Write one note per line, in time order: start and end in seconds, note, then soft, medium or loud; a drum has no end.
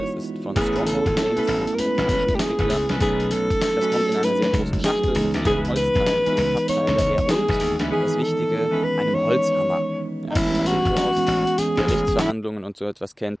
0.00 0.57 E3 medium
0.00 0.58 G#3 medium
0.00 0.56 B3 medium
0.00 0.58 D#4 medium
0.00 0.57 E4 medium
0.00 0.57 F4 medium
0.00 0.42 F#4 medium
0.00 0.22 C#5 loud
0.56 0.98 A1 loud
0.56 1.20 A3 medium
0.56 1.20 B3 medium
0.56 0.85 C#4 medium
0.56 1.21 C#4 medium
0.56 1.21 E4 medium
0.56 0.85 G#4 medium
0.56 0.89 G#4 medium
0.56 0.85 A4 medium
0.56 0.85 B4 loud
0.56 kick loud
0.56 closed hi-hat medium
0.56 tambourine medium
0.76 closed hi-hat medium
0.86 1.76 A4 loud
0.86 closed hi-hat medium
0.86 tambourine medium
1.06 1.15 G#1 loud
1.06 kick medium
1.06 closed hi-hat medium
1.17 snare loud
1.17 clap medium
1.17 closed hi-hat medium
1.17 tambourine medium
1.36 1.73 A3 medium
1.36 1.73 B3 medium
1.36 1.49 C#4 medium
1.36 1.73 C#4 medium
1.36 1.73 E4 medium
1.36 1.50 G#4 medium
1.36 1.50 A4 medium
1.36 1.50 B4 medium
1.36 muted slap bass stroke soft
1.36 closed hi-hat soft
1.47 1.64 A1 medium
1.47 clap medium
1.47 open hi-hat medium
1.67 closed hi-hat medium
1.74 1.81 A#4 medium
1.78 2.83 G#3 medium
1.78 2.83 B3 medium
1.78 2.83 C#4 medium
1.78 2.83 E4 medium
1.78 2.36 B4 loud
1.78 muted slap bass stroke soft
1.78 closed hi-hat medium
1.78 tambourine medium
1.98 2.24 A1 loud
1.98 snare medium
1.98 closed hi-hat soft
2.09 kick loud
2.09 closed hi-hat loud
2.09 tambourine medium
2.28 kick medium
2.28 closed hi-hat medium
2.35 2.42 G4 medium
2.39 2.90 G#4 medium
2.39 snare loud
2.39 clap medium
2.39 closed hi-hat medium
2.39 tambourine loud
2.59 2.69 G#1 medium
2.59 2.72 C#4 medium
2.59 2.72 G#4 medium
2.59 2.72 A4 medium
2.59 2.72 B4 medium
2.59 kick loud
2.59 closed hi-hat medium
2.70 2.87 C#2 loud
2.70 open hi-hat medium
2.70 tambourine medium
2.89 2.99 C2 medium
2.89 2.99 C#4 medium
2.89 3.03 G#4 medium
2.89 2.99 A4 medium
2.89 3.00 B4 medium
2.89 snare medium
2.89 closed hi-hat soft
3.00 3.26 B1 loud
3.00 3.65 F#3 medium
3.00 3.65 A3 medium
3.00 3.29 C#4 medium
3.00 3.65 C#4 medium
3.00 3.30 D#4 medium
3.00 3.66 D#4 medium
3.00 3.33 G#4 medium
3.00 3.30 A4 medium
3.00 3.30 B4 loud
3.00 kick loud
3.00 closed hi-hat medium
3.00 tambourine medium
3.20 closed hi-hat medium
3.31 3.48 B1 loud
3.31 4.26 A4 loud
3.31 closed hi-hat medium
3.31 tambourine medium
3.51 kick loud
3.51 closed hi-hat medium
3.61 snare loud
3.61 clap medium
3.61 closed hi-hat loud
3.61 tambourine medium
3.81 4.17 F#3 medium
3.81 4.18 A3 medium
3.81 3.94 C#4 medium
3.81 4.18 C#4 medium
3.81 3.94 D#4 medium
3.81 4.18 F#4 medium
3.81 3.94 A4 medium
3.81 3.94 B4 medium
3.81 closed hi-hat soft
3.92 open hi-hat medium
4.12 closed hi-hat medium
4.23 5.15 F#3 medium
4.23 5.15 A3 medium
4.23 5.15 C#4 medium
4.23 5.15 D#4 medium
4.23 4.59 B4 loud
4.23 closed hi-hat medium
4.23 tambourine medium
4.42 snare medium
4.42 closed hi-hat soft
4.53 4.79 C#2 medium
4.53 kick loud
4.53 closed hi-hat loud
4.53 tambourine medium
4.73 kick medium
4.73 closed hi-hat medium
4.84 5.31 G#4 loud
4.84 snare loud
4.84 clap medium
4.84 closed hi-hat medium
4.84 tambourine loud
5.04 kick loud
5.04 closed hi-hat medium
5.15 5.32 C#2 loud
5.15 6.05 E3 medium
5.15 6.05 G#3 medium
5.15 6.05 B3 medium
5.15 6.05 D#4 medium
5.15 open hi-hat medium
5.15 tambourine medium
5.34 5.44 D2 loud
5.34 snare medium
5.34 closed hi-hat medium
5.45 5.88 C#2 loud
5.45 5.74 C#4 medium
5.45 5.74 D#4 medium
5.45 5.74 E4 medium
5.45 5.60 G#4 loud
5.45 5.74 B4 loud
5.45 kick loud
5.45 closed hi-hat medium
5.45 tambourine medium
5.65 closed hi-hat medium
5.76 6.64 B4 loud
5.76 closed hi-hat medium
5.76 tambourine medium
5.96 6.05 B1 loud
5.96 kick loud
5.96 closed hi-hat medium
6.07 snare loud
6.07 clap medium
6.07 closed hi-hat loud
6.07 tambourine medium
6.26 6.62 E3 medium
6.26 6.63 G#3 medium
6.26 6.63 B3 medium
6.26 6.39 C#4 medium
6.26 6.39 D#4 medium
6.26 6.63 D#4 medium
6.26 6.39 E4 medium
6.26 6.39 B4 medium
6.26 muted slap bass stroke soft
6.26 closed hi-hat soft
6.37 6.54 C#2 medium
6.37 clap medium
6.37 open hi-hat medium
6.57 closed hi-hat medium
6.68 7.73 E3 medium
6.68 7.73 G#3 medium
6.68 7.73 B3 medium
6.68 7.73 D#4 medium
6.68 7.32 C#5 loud
6.68 muted slap bass stroke medium
6.68 closed hi-hat medium
6.68 tambourine medium
6.87 7.13 C#2 loud
6.87 snare medium
6.87 closed hi-hat medium
6.98 kick loud
6.98 closed hi-hat medium
6.98 tambourine medium
7.18 kick medium
7.18 closed hi-hat medium
7.29 7.80 G#4 loud
7.29 snare loud
7.29 clap medium
7.29 closed hi-hat medium
7.29 tambourine loud
7.48 7.58 B1 medium
7.48 7.61 C#4 medium
7.48 7.62 D#4 medium
7.48 7.62 E4 medium
7.48 7.62 B4 medium
7.48 kick loud
7.48 closed hi-hat medium
7.60 7.76 D#2 medium
7.60 open hi-hat medium
7.60 tambourine medium
7.79 7.89 D2 loud
7.79 7.89 C#4 medium
7.79 7.89 D#4 medium
7.79 7.90 E4 medium
7.79 7.90 B4 medium
7.79 snare medium
7.79 closed hi-hat soft
7.90 8.55 D#3 medium
7.90 8.55 E3 medium
7.90 8.55 B3 medium
7.90 8.19 C#4 medium
7.90 8.19 D#4 medium
7.90 8.55 D#4 medium
7.90 8.19 E4 medium
7.90 8.24 G#4 loud
7.90 8.20 B4 loud
8.22 8.85 A4 loud
8.71 9.07 E3 medium
8.71 9.08 G#3 medium
8.71 9.08 B3 medium
8.71 8.84 C#4 medium
8.71 9.08 C#4 medium
8.71 8.84 D#4 medium
8.71 8.84 E4 medium
8.71 8.84 B4 medium
8.84 9.16 B4 loud
9.13 10.17 E3 medium
9.13 10.18 G#3 medium
9.13 10.18 B3 medium
9.13 10.18 D#4 medium
9.13 10.05 C#5 loud
10.31 10.37 D#4 medium
10.35 10.78 A1 loud
10.35 11.00 E3 medium
10.35 11.00 G#3 medium
10.35 11.00 B3 medium
10.35 11.00 C#4 medium
10.35 10.68 E4 medium
10.35 kick loud
10.35 closed hi-hat medium
10.35 crash loud
10.35 tambourine medium
10.55 closed hi-hat medium
10.66 11.60 F#4 loud
10.66 closed hi-hat medium
10.66 tambourine medium
10.85 10.95 G#1 loud
10.85 kick loud
10.85 closed hi-hat medium
10.96 snare loud
10.96 clap medium
10.96 closed hi-hat medium
10.96 tambourine medium
11.16 11.52 E3 medium
11.16 11.53 G#3 medium
11.16 11.53 B3 medium
11.16 11.53 C#4 medium
11.16 muted slap bass stroke soft
11.16 closed hi-hat soft
11.27 11.44 A1 medium
11.27 clap medium
11.27 open hi-hat medium
11.47 closed hi-hat medium
11.58 12.31 E3 medium
11.58 12.31 G#3 medium
11.58 12.31 B3 medium
11.58 12.31 C#4 medium
11.58 12.21 G#4 loud
11.58 muted slap bass stroke soft
11.58 closed hi-hat medium
11.58 tambourine medium
11.77 12.03 A1 loud
11.77 snare medium
11.77 closed hi-hat soft
11.88 kick loud
11.88 closed hi-hat loud
11.88 tambourine medium
12.08 kick medium
12.08 closed hi-hat medium
12.19 12.31 E4 loud
12.19 snare loud
12.19 clap medium
12.19 closed hi-hat medium
12.19 tambourine loud